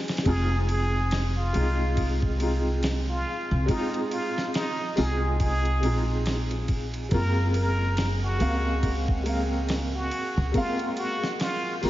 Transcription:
0.00 0.23 G#3 medium
0.00 0.28 A#3 medium
0.00 0.25 C4 medium
0.00 0.28 F4 loud
0.00 0.25 G#4 medium
0.08 snare medium
0.08 ride medium
0.17 snare medium
0.17 ride medium
0.23 1.51 F1 loud
0.23 1.49 G#3 medium
0.23 1.50 C4 medium
0.23 1.51 D#4 medium
0.23 11.90 G#4 medium
0.23 0.65 G#4 loud
0.23 kick loud
0.23 ride medium
0.29 1.52 F4 loud
0.69 1.30 G#4 medium
0.69 ride medium
1.11 snare loud
1.11 ride medium
1.37 2.13 F4 loud
1.53 3.23 C2 medium
1.53 2.36 G#3 medium
1.53 2.36 C4 medium
1.53 2.37 D#4 medium
1.53 2.37 F4 loud
1.53 ride medium
1.97 kick loud
1.97 ride medium
2.22 kick medium
2.38 3.63 G#3 medium
2.38 3.64 C4 medium
2.38 3.65 D#4 medium
2.38 ride medium
2.43 3.66 F4 medium
2.83 snare loud
2.83 ride medium
3.09 3.64 F4 loud
3.51 3.67 C2 loud
3.66 4.92 G#3 medium
3.66 4.93 C4 medium
3.66 4.93 D#4 medium
3.66 4.08 D#4 medium
3.66 kick loud
3.66 ride medium
3.71 4.94 F4 loud
3.94 ride soft
4.11 4.51 F4 medium
4.11 ride medium
4.38 snare medium
4.54 4.94 D#4 medium
4.54 snare loud
4.54 ride medium
4.96 5.83 C2 medium
4.96 5.79 G#3 medium
4.96 5.79 C4 medium
4.96 5.80 D#4 medium
4.96 5.80 F4 loud
4.96 5.37 G#4 medium
4.96 open hi-hat medium
5.40 6.01 G#4 loud
5.40 kick loud
5.40 ride medium
5.65 ride soft
5.80 7.08 A#1 loud
5.80 7.06 G#3 medium
5.80 7.07 C4 medium
5.80 7.08 D#4 medium
5.80 ride medium
5.86 7.09 F4 medium
6.26 snare loud
6.26 ride medium
6.51 ride soft
6.68 kick loud
6.68 ride medium
6.94 ride soft
7.09 8.37 F#1 loud
7.09 8.35 G#3 medium
7.09 8.35 A#3 medium
7.09 8.37 C4 medium
7.09 7.51 A#4 loud
7.09 kick loud
7.09 ride medium
7.14 8.37 F4 loud
7.54 8.15 A#4 medium
7.54 ride medium
7.97 snare loud
7.97 ride medium
8.23 8.99 F#4 loud
8.39 10.08 C#2 medium
8.39 9.22 G#3 medium
8.39 9.22 A#3 medium
8.39 9.23 C4 medium
8.39 9.23 F5 loud
8.39 ride medium
8.83 kick loud
8.83 ride medium
9.08 kick medium
9.23 10.49 G#3 medium
9.23 10.50 A#3 medium
9.23 10.51 C4 medium
9.23 ride medium
9.29 10.52 F5 medium
9.69 snare loud
9.69 ride medium
9.95 10.50 F#4 loud
10.11 ride medium
10.37 10.53 C#2 loud
10.52 11.78 G#3 medium
10.52 11.78 A#3 medium
10.52 11.79 C4 medium
10.52 10.94 F4 medium
10.52 kick loud
10.52 ride medium
10.57 11.80 F5 loud
10.79 ride soft
10.97 11.37 F#4 loud
10.97 ride medium
11.23 snare medium
11.40 11.80 F4 medium
11.40 snare loud
11.40 ride medium
11.81 11.90 C#2 medium
11.81 11.90 G#3 loud
11.81 11.90 A#3 medium
11.81 11.90 C4 medium
11.81 11.90 F4 loud
11.81 11.90 A#4 loud
11.81 open hi-hat medium

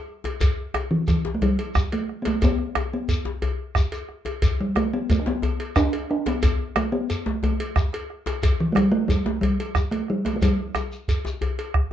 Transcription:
0.24 bombo rim soft
0.24 cowbell medium
0.24 djembe slap soft
0.24 djembe tone medium
0.40 bombo rim soft
0.40 bombo low medium
0.40 cowbell medium
0.40 djembe slap soft
0.40 djembe bass medium
0.40 shekere medium
0.74 bombo rim medium
0.74 cowbell soft
0.74 djembe tone medium
0.91 1.07 E3 medium
1.07 1.36 E3 medium
1.07 bombo rim soft
1.07 bombo low medium
1.07 cowbell soft
1.07 shekere medium
1.25 djembe slap medium
1.25 djembe tone medium
1.34 1.44 A3 medium
1.42 1.75 G3 medium
1.42 cowbell soft
1.42 djembe slap soft
1.42 djembe bass medium
1.59 cowbell soft
1.75 bombo rim medium
1.75 bombo low medium
1.75 djembe tone medium
1.75 shekere medium
1.92 2.20 A3 medium
1.92 bombo rim soft
1.92 cowbell soft
1.92 djembe slap soft
2.09 bombo rim soft
2.22 2.29 B3 medium
2.22 bombo rim soft
2.22 cowbell medium
2.22 djembe slap medium
2.22 djembe tone medium
2.27 2.43 A3 medium
2.42 2.90 B3 medium
2.42 bombo rim soft
2.42 bombo low medium
2.42 cowbell medium
2.42 djembe bass medium
2.42 shekere medium
2.59 bombo rim soft
2.75 bombo rim medium
2.75 cowbell medium
2.75 djembe tone medium
2.94 3.56 B3 medium
3.08 bombo low medium
3.08 cowbell soft
3.08 djembe slap soft
3.08 shekere medium
3.25 bombo rim soft
3.25 djembe slap medium
3.25 djembe tone medium
3.42 bombo rim soft
3.42 cowbell medium
3.42 djembe bass medium
3.75 bombo rim medium
3.75 bombo low medium
3.75 djembe tone medium
3.75 shekere medium
3.92 cowbell medium
3.92 djembe slap soft
3.92 shekere soft
4.09 bombo rim soft
4.09 djembe slap soft
4.25 cowbell soft
4.25 djembe tone medium
4.42 bombo rim soft
4.42 bombo low medium
4.42 cowbell medium
4.42 djembe slap soft
4.42 djembe bass medium
4.42 shekere medium
4.61 4.78 G3 medium
4.76 4.93 A3 medium
4.76 bombo rim medium
4.76 cowbell soft
4.76 djembe tone medium
4.94 5.12 B3 medium
5.10 5.21 A3 medium
5.10 bombo rim soft
5.10 bombo low medium
5.10 cowbell soft
5.10 shekere medium
5.19 5.29 D4 medium
5.26 5.76 B3 loud
5.26 djembe slap medium
5.26 djembe tone medium
5.42 cowbell soft
5.42 djembe slap soft
5.42 djembe bass medium
5.60 cowbell medium
5.76 6.07 D4 medium
5.76 bombo rim medium
5.76 bombo low medium
5.76 djembe tone medium
5.76 shekere medium
5.93 bombo rim soft
5.93 cowbell soft
5.93 djembe slap soft
6.10 6.29 D4 medium
6.10 bombo rim soft
6.26 6.76 B3 medium
6.26 bombo rim soft
6.26 cowbell medium
6.26 djembe slap medium
6.26 djembe tone medium
6.43 bombo rim soft
6.43 bombo low medium
6.43 cowbell medium
6.43 djembe slap soft
6.43 djembe bass medium
6.43 shekere medium
6.76 6.94 A3 medium
6.76 bombo rim loud
6.76 cowbell medium
6.76 djembe tone medium
6.92 7.28 B3 medium
7.10 bombo rim soft
7.10 cowbell medium
7.10 shekere medium
7.26 7.43 A3 medium
7.26 djembe slap medium
7.26 djembe tone medium
7.43 8.06 A3 medium
7.43 cowbell medium
7.43 djembe slap soft
7.43 djembe bass medium
7.60 cowbell medium
7.76 bombo rim medium
7.76 bombo low loud
7.76 djembe tone medium
7.76 shekere medium
7.93 bombo rim soft
7.93 cowbell medium
7.93 djembe slap soft
8.10 bombo rim soft
8.26 bombo rim soft
8.26 cowbell medium
8.26 djembe slap medium
8.26 djembe tone medium
8.43 bombo rim soft
8.43 bombo low medium
8.43 cowbell medium
8.43 djembe slap soft
8.43 djembe bass medium
8.43 shekere medium
8.60 8.74 E3 medium
8.72 8.93 G3 loud
8.72 8.77 A3 medium
8.72 bombo rim medium
8.72 djembe tone medium
8.77 cowbell medium
8.92 9.08 A3 loud
9.08 9.24 G3 medium
9.08 bombo rim soft
9.08 bombo low medium
9.08 cowbell medium
9.08 shekere soft
9.26 9.41 A3 medium
9.26 djembe slap medium
9.26 djembe tone soft
9.41 9.93 G3 medium
9.41 cowbell medium
9.41 djembe slap soft
9.41 djembe bass medium
9.60 cowbell medium
9.75 bombo rim medium
9.75 bombo low medium
9.75 djembe tone medium
9.75 shekere medium
9.91 10.11 A3 medium
9.91 bombo rim soft
9.91 cowbell soft
9.91 djembe slap soft
10.08 10.26 G3 medium
10.08 bombo rim soft
10.25 10.35 A3 medium
10.25 bombo rim soft
10.25 cowbell soft
10.25 djembe slap soft
10.25 djembe tone soft
10.36 10.44 A3 medium
10.41 11.92 G3 medium
10.41 bombo low medium
10.41 cowbell medium
10.41 djembe bass medium
10.41 shekere medium
10.75 bombo rim medium
10.75 cowbell soft
10.75 djembe slap soft
10.75 djembe tone medium
10.75 shekere soft
10.92 djembe slap soft
10.92 shekere soft
11.08 bombo low medium
11.08 cowbell soft
11.08 shekere medium
11.25 bombo rim soft
11.25 djembe slap medium
11.25 djembe tone soft
11.25 shekere soft
11.41 bombo rim soft
11.41 cowbell soft
11.41 djembe bass medium
11.59 cowbell soft
11.74 bombo rim medium
11.74 bombo low medium
11.74 djembe bass soft

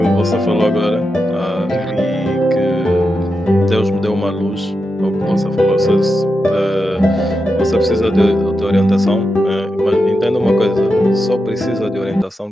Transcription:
0.04 0.46 G2 medium
0.04 0.31 D5 medium
0.04 0.31 G5 loud
0.19 0.73 F4 medium
0.32 0.86 B3 medium
0.32 0.59 D5 medium
0.32 0.59 F5 loud
0.46 1.00 F3 medium
0.60 1.12 C5 medium
0.60 1.13 E5 loud
0.75 1.27 F4 medium
0.87 1.41 B3 medium
1.01 1.56 F3 medium
1.15 1.67 B4 medium
1.15 1.68 D5 loud
1.28 1.71 F4 medium
1.42 1.70 B3 medium
1.57 1.70 F3 medium
1.69 2.81 C3 medium
1.69 1.97 C5 medium
1.69 1.97 E5 loud
1.84 2.40 E4 medium
1.98 2.54 C4 medium
1.98 2.25 B4 medium
1.98 2.25 D5 medium
2.13 2.69 E3 medium
2.26 2.81 G4 medium
2.26 2.82 C5 loud
2.41 2.85 E4 medium
2.56 2.85 C4 medium
2.70 2.85 E3 medium
2.85 3.44 F2 medium
2.85 3.42 F4 medium
2.85 3.43 A4 medium
3.01 3.30 E3 medium
3.15 3.45 C4 soft
3.31 3.46 E3 soft
3.46 5.20 G2 medium
3.46 4.65 G4 medium
3.46 4.64 B4 medium
3.61 4.21 D4 medium
3.76 4.36 G3 medium
3.92 4.52 D3 medium
4.22 4.82 D4 medium
4.37 4.98 G3 medium
4.53 5.12 D3 medium
4.83 5.28 D4 soft
4.99 5.25 G3 soft
5.13 5.28 D3 soft
5.21 5.78 C3 medium
5.21 5.81 E3 medium
5.26 5.84 G3 medium
5.58 5.86 G4 medium
5.58 5.86 B4 medium
5.79 6.95 C3 medium
5.79 6.97 E3 medium
5.85 6.97 G3 medium
5.85 6.42 G4 medium
5.85 6.43 C5 medium
6.45 6.99 B4 medium
6.45 7.01 D5 loud
6.95 8.09 E2 medium
6.95 8.12 G3 medium
7.01 8.12 C4 medium
7.01 7.17 C5 medium
7.01 7.18 E5 loud
7.18 7.31 D5 medium
7.18 7.30 F5 medium
7.30 7.45 C5 medium
7.30 7.46 E5 medium
7.46 7.60 B4 medium
7.46 7.59 D5 medium
7.59 7.74 G4 medium
7.59 7.74 C5 loud
7.74 7.88 G4 medium
7.74 7.90 B4 medium
7.88 8.03 F4 medium
7.88 8.03 A4 medium
8.04 8.16 D4 medium
8.04 8.18 F4 medium
8.10 8.68 E2 medium
8.10 8.70 G3 medium
8.16 8.74 C4 medium
8.16 8.73 E4 medium
8.16 8.75 G4 medium
8.69 10.39 G2 medium
8.69 10.41 G3 medium
8.74 10.43 B3 medium
9.06 9.34 D4 medium
9.06 9.34 F4 medium
9.35 9.76 D4 medium
9.35 9.77 G4 medium
9.79 9.93 G4 medium
9.79 9.92 B4 medium
9.92 10.45 F4 medium
9.92 10.46 A4 loud
10.40 10.95 B2 medium
10.40 10.98 G3 soft
10.46 11.02 D4 soft
10.46 10.75 G4 medium
10.46 10.75 B4 loud
10.76 10.90 E4 medium
10.76 10.90 G4 medium
10.90 11.04 F4 medium
10.90 11.05 A4 medium
10.96 12.10 B2 medium
10.96 12.12 G3 medium
11.04 11.57 D4 medium
11.04 11.58 G4 medium
11.61 12.14 C4 medium
11.61 12.22 E4 medium
12.10 12.22 E3 medium
12.10 12.22 G3 medium
12.15 12.22 C4 soft

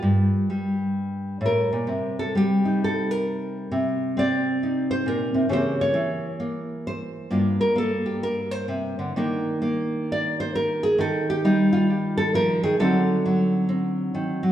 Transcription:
0.00 1.40 G2 medium
0.00 0.49 G3 medium
0.00 1.90 A#3 soft
0.00 0.51 F4 medium
0.50 2.22 G3 medium
1.41 1.72 A2 medium
1.46 2.19 A#4 medium
1.73 1.88 A#2 medium
1.87 3.70 C3 medium
2.19 2.35 A4 medium
2.35 4.16 G3 medium
2.35 2.83 G4 medium
2.65 3.70 D#4 soft
2.84 3.11 A4 medium
3.11 3.56 A#4 medium
3.71 5.33 C3 medium
4.17 5.49 C4 medium
4.17 4.90 D5 medium
4.63 5.50 D#4 soft
4.91 5.06 C5 medium
5.06 5.35 A#2 medium
5.06 5.51 A#4 medium
5.34 5.49 C3 medium
5.49 5.95 C#3 medium
5.49 5.93 E3 soft
5.49 6.39 A#3 soft
5.49 7.32 G4 soft
5.49 5.81 C5 medium
5.81 6.26 C#5 medium
5.94 7.28 E3 medium
6.40 7.31 A#3 soft
6.87 7.60 C5 medium
7.31 9.16 G2 medium
7.31 7.75 A#3 soft
7.31 9.17 D4 soft
7.31 7.77 F4 soft
7.61 7.76 A#4 medium
7.76 9.17 A#3 medium
7.76 8.23 A4 medium
8.06 8.23 G4 soft
8.23 8.51 A#4 medium
8.51 9.00 C5 medium
8.68 8.98 C3 medium
8.99 9.16 D3 medium
9.16 10.97 D#3 medium
9.16 9.61 A#3 soft
9.16 11.01 D4 soft
9.16 10.12 A#4 soft
9.62 10.97 A#3 medium
10.12 10.40 D5 medium
10.40 10.55 C5 medium
10.55 10.85 A#4 medium
10.83 10.99 G#4 medium
10.98 12.62 D#3 medium
10.98 11.29 A4 medium
11.30 11.45 G4 medium
11.44 12.34 G3 medium
11.44 11.72 D#4 medium
11.73 11.89 F4 medium
11.90 12.17 G4 medium
12.17 12.34 A4 loud
12.34 12.64 F3 medium
12.34 12.63 A#4 medium
12.63 12.79 D#3 medium
12.63 12.79 G#4 loud
12.80 14.13 D3 medium
12.80 13.24 F#3 soft
12.80 13.68 C4 medium
12.80 14.51 D#4 medium
12.80 13.53 A4 medium
13.26 14.42 F#3 medium
13.69 14.51 C4 medium
14.15 14.43 D#3 medium
14.43 14.51 F#3 medium

